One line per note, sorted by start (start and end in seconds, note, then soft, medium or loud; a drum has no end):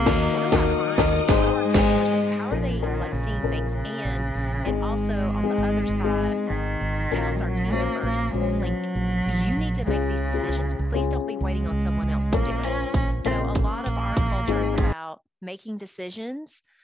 0.00 0.95 A#3 loud
0.05 0.27 D#2 loud
0.05 0.27 D#3 medium
0.05 0.27 A#3 medium
0.05 0.27 D#4 loud
0.05 0.27 D#4 medium
0.05 0.27 F#4 loud
0.05 0.28 F#4 medium
0.05 1.27 A#4 medium
0.05 0.27 A#4 loud
0.05 1.27 F#5 medium
0.05 2.49 D#6 medium
0.05 kick loud
0.05 snare loud
0.05 crash medium
0.51 0.73 D#2 loud
0.51 0.73 D#3 loud
0.51 0.73 A#3 medium
0.51 0.72 D#4 medium
0.51 0.73 D#4 medium
0.51 0.73 F#4 medium
0.51 0.74 F#4 medium
0.51 0.73 A#4 loud
0.51 kick loud
0.51 snare medium
0.98 1.19 D#2 loud
0.98 1.19 D#3 medium
0.98 1.19 A#3 loud
0.98 1.19 D#4 medium
0.98 1.19 D#4 loud
0.98 1.19 F#4 loud
0.98 1.20 F#4 medium
0.98 1.19 A#4 medium
0.98 kick loud
0.98 snare loud
1.28 1.49 G#1 loud
1.28 1.49 G#2 medium
1.28 1.50 G#2 loud
1.28 1.49 D#3 loud
1.28 1.49 G#3 loud
1.28 1.50 C4 loud
1.28 1.49 D#4 loud
1.28 1.50 D#4 loud
1.28 1.50 G#4 loud
1.28 1.50 G#4 medium
1.28 2.50 C5 medium
1.28 1.50 C5 medium
1.28 2.50 G#5 medium
1.28 kick loud
1.28 snare loud
1.61 2.53 G#3 loud
1.74 1.95 G#1 medium
1.74 1.96 G#2 loud
1.74 1.95 G#3 loud
1.74 1.96 C4 medium
1.74 1.95 D#4 loud
1.74 1.96 D#4 loud
1.74 1.96 G#4 loud
1.74 1.96 C5 medium
1.74 kick loud
1.74 snare loud
1.74 crash medium
2.50 3.02 A#1 medium
2.50 3.39 A#2 soft
2.50 2.82 F3 medium
2.50 2.75 C#4 soft
2.50 2.75 F4 soft
2.50 2.75 A#4 medium
2.81 3.14 D#3 medium
2.81 3.29 C#4 medium
2.81 3.30 F4 soft
2.81 3.30 A#4 medium
3.12 3.38 A#1 medium
3.12 3.73 C#3 medium
3.42 3.81 A#1 medium
3.42 4.39 C#4 medium
3.42 4.39 F4 soft
3.42 4.40 A#4 medium
3.74 4.67 C#3 medium
4.05 4.30 A#1 medium
4.35 4.60 A#1 medium
4.65 5.41 G#1 medium
4.65 5.54 G#2 soft
4.65 6.51 G#3 medium
4.65 5.27 C4 medium
4.65 5.27 D#4 medium
4.65 5.28 G#4 medium
5.42 5.90 C4 medium
5.42 5.91 D#4 medium
5.42 5.91 G#4 medium
5.58 5.83 G#1 medium
5.89 6.26 G#1 medium
6.03 7.00 C4 medium
6.03 7.00 D#4 medium
6.03 7.00 G#4 medium
6.50 6.75 G#1 medium
6.50 7.38 D#3 medium
6.81 7.06 G#1 medium
7.10 7.87 A#1 medium
7.10 7.99 A#2 medium
7.10 7.60 C#4 medium
7.10 7.60 F#4 medium
7.10 7.61 A#4 medium
7.36 7.43 G#3 medium
7.42 7.74 F#3 medium
7.72 8.03 A#3 medium
7.72 8.20 C#4 medium
7.72 8.21 F#4 medium
7.72 8.21 C5 medium
8.03 8.28 A#1 medium
8.03 8.32 A#3 medium
8.33 8.72 A#1 medium
8.33 8.66 G#3 medium
8.33 9.30 C#4 medium
8.33 9.30 F#4 medium
8.33 8.41 C5 soft
8.41 9.34 C#5 medium
8.65 9.87 F#3 medium
8.95 9.20 A#1 medium
9.26 9.51 A#1 medium
9.56 9.82 A#1 medium
9.87 10.38 C#2 medium
9.87 10.75 C#3 soft
9.87 11.06 C#3 medium
9.87 10.23 C#4 medium
9.87 10.23 F4 medium
9.87 10.24 G#4 medium
10.32 10.81 C#4 medium
10.32 10.81 F4 medium
10.32 10.82 G#4 medium
10.48 10.74 C#2 medium
10.79 11.17 C#2 medium
10.94 11.91 C#4 medium
10.94 11.91 F4 medium
10.94 11.91 G#4 medium
11.40 11.66 C#2 medium
11.40 12.35 G#3 medium
11.71 11.96 C#2 medium
12.02 12.33 C#2 medium
12.32 12.83 A#1 medium
12.32 13.21 A#2 soft
12.32 12.66 A#3 medium
12.32 12.57 C#4 medium
12.32 12.57 F4 medium
12.32 12.57 A#4 medium
12.32 kick medium
12.32 closed hi-hat medium
12.63 13.11 C#4 medium
12.63 12.95 C#4 medium
12.63 13.12 F4 medium
12.63 13.12 C5 medium
12.63 closed hi-hat medium
12.94 13.19 A#1 medium
12.94 13.09 C#4 medium
12.94 kick medium
12.94 closed hi-hat medium
13.24 13.63 A#1 medium
13.24 14.21 C#3 medium
13.24 13.40 C4 medium
13.24 14.21 F4 medium
13.24 14.22 A#4 medium
13.24 closed hi-hat medium
13.55 14.80 A#3 medium
13.55 kick medium
13.55 closed hi-hat medium
13.86 14.11 A#1 medium
13.86 closed hi-hat medium
14.17 14.42 A#1 medium
14.17 kick medium
14.17 closed hi-hat medium
14.47 14.93 G#1 medium
14.47 14.93 G#2 medium
14.47 14.93 C4 medium
14.47 14.93 D#4 medium
14.47 14.93 G#4 medium
14.47 closed hi-hat medium
14.78 14.93 D#3 medium
14.78 kick medium
14.78 closed hi-hat medium